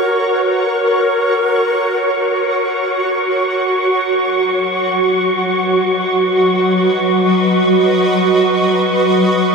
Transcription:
Already playing: F#4 A#4 C#5 C#6
0.37 B4
0.65 B4
0.69 A#4
4.06 F#3
5.07 B4
5.44 D#5
7.33 F#5

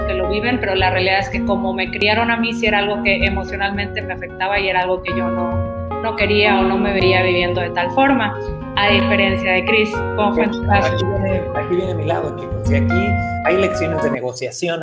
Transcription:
Already playing: A#3 C#4 F#4 D#5
0.00 C#2 G#4
0.23 C#4 G#4
0.39 G#1
0.52 F#4
0.79 G#2 C4
1.20 A#1
1.33 D#2 A#3
1.46 D#2
1.86 F#2 F#4
2.26 D#2
2.39 A#3
2.67 D#3 F#4
2.93 A#3
3.07 D#3
3.20 D#2 F#4
3.34 D#2
3.48 C#4
3.74 F#2 F#4
4.01 C#4
4.16 D#2
4.29 F#4
4.56 D#3 C#4
4.97 D#3
5.08 F#2 A#3 C#5
5.37 F4 F5
5.51 F#2
5.65 F2
5.91 C#4 G#4
6.20 F#2 F#4
6.45 A#3 F#4
6.61 D#3
6.74 A#4
6.87 F#3
7.00 G#2 C4 F4
7.41 G#2
7.54 D#2 G#4
7.81 C4 A#5
8.08 G#2
8.35 G#4
8.48 D#3
8.61 C4
8.75 G#2
8.87 F#2 A#3 C#5
9.15 F4
9.28 F#2
9.42 F2
9.68 C#4 G#4
9.94 F#2 F#4 A#4
10.21 A#3
10.35 D#3
10.48 A#4
10.63 F#2
10.74 G#2 C4 C5
11.03 G#5
11.16 G#2
11.29 D#2 G#4
11.55 C4 G#4
11.83 G#2
12.10 F4 G#4
12.24 D#3
12.37 C4
12.51 G#2
12.65 F#2 A#3
12.90 F4 F5
13.06 F#2
13.19 F2
13.45 C#4 D#5
13.73 F#2 F#4 F#5
13.93 A#5
13.98 A#3 C#5
14.10 C6

